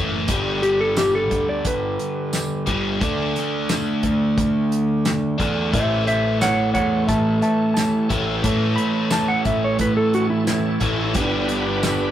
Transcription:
Already playing: F#1 A2 E3 A3
0.28 G1 G2 D3 G3, kick, closed hi-hat
0.62 G4, closed hi-hat
0.81 A4
0.97 G4, snare, closed hi-hat, tambourine
1.15 A4
1.31 D2, kick, closed hi-hat
1.49 D5
1.65 G1 B4, kick, closed hi-hat
1.99 closed hi-hat
2.33 snare, closed hi-hat, tambourine
2.66 G1 G2 D3 G3, kick, closed hi-hat
3.00 D2 D3 A3 D4, kick, closed hi-hat
3.36 snare, closed hi-hat
3.69 snare, closed hi-hat, tambourine
4.03 D2, kick, closed hi-hat
4.38 D2, kick, closed hi-hat
4.72 closed hi-hat
5.05 snare, closed hi-hat, tambourine
5.38 E2 D3 A3 D4, kick, closed hi-hat
5.72 A1 A2 E3 A3 C#4 E4 A4 C5 E5, kick, closed hi-hat
6.07 E3 C#4 E4 C5 E5, closed hi-hat
6.24 A3 C#4 E4
6.41 A2 E3 A3 C#4 E4 A4 C#5 F#5, snare, closed hi-hat, tambourine
6.58 A3 C#4 E4
6.74 E2 C#5 F#5, kick, closed hi-hat
7.07 A1 C#4 E4 A4 E5 A5, kick, closed hi-hat
7.26 A3 C#4 E4
7.42 E3 A3 C#4 E4 E5 A5, closed hi-hat
7.74 A2 E3 A3 C#4 E4 G4 A5, snare, closed hi-hat, tambourine
7.78 E4
8.09 A1 A2 E3 A3 C#4 E4, kick, closed hi-hat
8.27 A3 C#4 E4
8.42 A2 E3 A3 C#4 E4 A4, kick, closed hi-hat
8.76 E3 A3 C#4 E4 B5, closed hi-hat
8.94 A3 C#4 E4
9.11 A3 C#4 E4 A4 A5, snare, closed hi-hat, tambourine
9.28 A3 C#4 E4 F#5
9.45 A1 E5, kick, closed hi-hat
9.64 C#5
9.79 A1 C#4 E4 A4 B4, kick, closed hi-hat
9.96 A3 C#4 E4 A4
10.13 E3 A3 C#4 E4 F#4, closed hi-hat
10.30 E4
10.46 A2 E3 A3 C#4 E4 A4, snare, closed hi-hat, tambourine
10.64 A3 C#4 E4
10.80 A1 A2 E3 A3 C#4 E4, kick, closed hi-hat
10.98 A3 C#4
11.14 G1 G2 D3 G3 B3 D4 G4 B4, kick, closed hi-hat
11.48 G3 B3 D4 G4, snare, closed hi-hat
11.65 G3 B3 D4 G4
11.82 G2 D3 G3 B3 D4 G4 B4, snare, closed hi-hat, tambourine
12.00 G3 B3 D4 G4

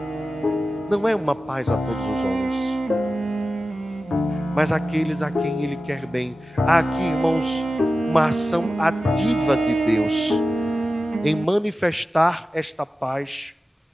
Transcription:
Already playing: C2 D#3
0.43 D#4 G#4
1.66 C2 C4
2.88 G#3 F4 C5
3.70 G3
4.10 D2 F3
5.35 F4 G#4
6.56 C2 C4
7.78 A#3 D#4 G4
8.62 G#3
9.05 C2 D#4
10.29 A#3 D#4 G#4
11.12 G#3

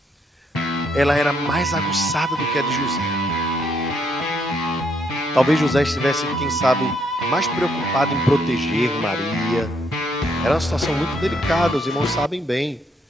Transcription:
0.56 E2 E5
0.86 E2
1.08 C#5
1.15 D3 D5
1.46 E2 B4
1.76 G2
2.09 muted distorted electric guitar stroke
2.36 A#2 B4
2.70 E2
2.99 G2 B4
3.29 E2
3.60 G4
3.90 D3 G#4
4.21 E3
4.49 E2
4.81 E2
5.10 D3
5.39 E2 E5
5.71 E2
5.98 D3 D5
6.28 B4
6.32 E2
6.61 G2
6.92 muted distorted electric guitar stroke
7.19 A#2 B4
7.49 E2 G#4
7.81 G2 B4
8.14 E2
8.73 D3
9.02 E3
9.32 E2
9.61 E2
9.92 D3
10.22 E1 E2, kick, open hi-hat
10.52 E1 E2
10.82 D2 D3 G#4, snare, open hi-hat
11.12 E1 E2 E5
11.43 G1 G2 D5, kick, open hi-hat
11.73 D5, muted distorted electric guitar stroke, muted fingered electric bass stroke
11.89 snare
12.01 A#1 A#2 B4, snare, open hi-hat

